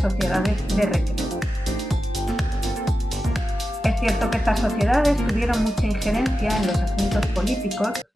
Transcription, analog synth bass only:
0, 0, Header, 1, 2, 480
1, 0, Start_track
1, 0, Tempo, 483871
1, 1890, Time_signature, 4, 2, 24, 8
1, 7954, End_track
2, 0, Start_track
2, 0, Title_t, "Analog synth bass"
2, 0, Program_c, 0, 38
2, 210, Note_on_c, 0, 29, 98
2, 369, Note_off_c, 0, 29, 0
2, 450, Note_on_c, 0, 36, 85
2, 532, Note_off_c, 0, 36, 0
2, 577, Note_on_c, 0, 29, 87
2, 649, Note_off_c, 0, 29, 0
2, 689, Note_on_c, 0, 29, 100
2, 771, Note_off_c, 0, 29, 0
2, 1170, Note_on_c, 0, 36, 97
2, 1252, Note_off_c, 0, 36, 0
2, 1298, Note_on_c, 0, 41, 85
2, 1369, Note_off_c, 0, 41, 0
2, 1650, Note_on_c, 0, 33, 104
2, 1732, Note_off_c, 0, 33, 0
2, 1891, Note_on_c, 0, 31, 105
2, 1972, Note_off_c, 0, 31, 0
2, 2129, Note_on_c, 0, 31, 100
2, 2289, Note_off_c, 0, 31, 0
2, 2370, Note_on_c, 0, 38, 85
2, 2452, Note_off_c, 0, 38, 0
2, 2498, Note_on_c, 0, 31, 85
2, 2569, Note_off_c, 0, 31, 0
2, 2609, Note_on_c, 0, 31, 91
2, 2691, Note_off_c, 0, 31, 0
2, 3090, Note_on_c, 0, 31, 102
2, 3172, Note_off_c, 0, 31, 0
2, 3219, Note_on_c, 0, 38, 83
2, 3290, Note_off_c, 0, 38, 0
2, 4050, Note_on_c, 0, 31, 94
2, 4209, Note_off_c, 0, 31, 0
2, 4290, Note_on_c, 0, 38, 85
2, 4372, Note_off_c, 0, 38, 0
2, 4417, Note_on_c, 0, 31, 87
2, 4489, Note_off_c, 0, 31, 0
2, 4530, Note_on_c, 0, 31, 97
2, 4612, Note_off_c, 0, 31, 0
2, 5010, Note_on_c, 0, 31, 82
2, 5304, Note_off_c, 0, 31, 0
2, 5379, Note_on_c, 0, 38, 99
2, 5490, Note_on_c, 0, 27, 105
2, 5505, Note_off_c, 0, 38, 0
2, 5572, Note_off_c, 0, 27, 0
2, 5730, Note_on_c, 0, 27, 106
2, 5812, Note_off_c, 0, 27, 0
2, 5969, Note_on_c, 0, 27, 94
2, 6129, Note_off_c, 0, 27, 0
2, 6210, Note_on_c, 0, 34, 89
2, 6292, Note_off_c, 0, 34, 0
2, 6338, Note_on_c, 0, 27, 86
2, 6409, Note_off_c, 0, 27, 0
2, 6451, Note_on_c, 0, 27, 95
2, 6532, Note_off_c, 0, 27, 0
2, 6930, Note_on_c, 0, 27, 97
2, 7012, Note_off_c, 0, 27, 0
2, 7059, Note_on_c, 0, 34, 85
2, 7130, Note_off_c, 0, 34, 0
2, 7954, End_track
0, 0, End_of_file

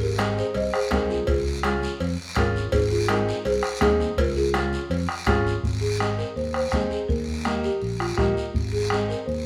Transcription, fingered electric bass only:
0, 0, Header, 1, 2, 480
1, 0, Start_track
1, 0, Key_signature, -4, "major"
1, 0, Tempo, 363636
1, 1690, Time_signature, 4, 2, 24, 8
1, 12474, End_track
2, 0, Start_track
2, 0, Title_t, "Fingered electric bass"
2, 0, Program_c, 0, 33
2, 0, Note_on_c, 0, 32, 100
2, 536, Note_off_c, 0, 32, 0
2, 724, Note_on_c, 0, 36, 97
2, 918, Note_off_c, 0, 36, 0
2, 1205, Note_on_c, 0, 36, 93
2, 1591, Note_off_c, 0, 36, 0
2, 1688, Note_on_c, 0, 37, 94
2, 2455, Note_off_c, 0, 37, 0
2, 2647, Note_on_c, 0, 41, 98
2, 2839, Note_off_c, 0, 41, 0
2, 3123, Note_on_c, 0, 32, 90
2, 3508, Note_off_c, 0, 32, 0
2, 3599, Note_on_c, 0, 32, 102
2, 4368, Note_off_c, 0, 32, 0
2, 4560, Note_on_c, 0, 36, 99
2, 4753, Note_off_c, 0, 36, 0
2, 5029, Note_on_c, 0, 39, 105
2, 5418, Note_off_c, 0, 39, 0
2, 5509, Note_on_c, 0, 37, 108
2, 6282, Note_off_c, 0, 37, 0
2, 6468, Note_on_c, 0, 41, 98
2, 6665, Note_off_c, 0, 41, 0
2, 6952, Note_on_c, 0, 32, 90
2, 7340, Note_off_c, 0, 32, 0
2, 7440, Note_on_c, 0, 32, 97
2, 8209, Note_off_c, 0, 32, 0
2, 8400, Note_on_c, 0, 39, 73
2, 8786, Note_off_c, 0, 39, 0
2, 8876, Note_on_c, 0, 39, 78
2, 9071, Note_off_c, 0, 39, 0
2, 9361, Note_on_c, 0, 39, 98
2, 10132, Note_off_c, 0, 39, 0
2, 10325, Note_on_c, 0, 34, 85
2, 10710, Note_off_c, 0, 34, 0
2, 10796, Note_on_c, 0, 34, 78
2, 10993, Note_off_c, 0, 34, 0
2, 11272, Note_on_c, 0, 32, 96
2, 12048, Note_off_c, 0, 32, 0
2, 12244, Note_on_c, 0, 39, 86
2, 12474, Note_off_c, 0, 39, 0
2, 12474, End_track
0, 0, End_of_file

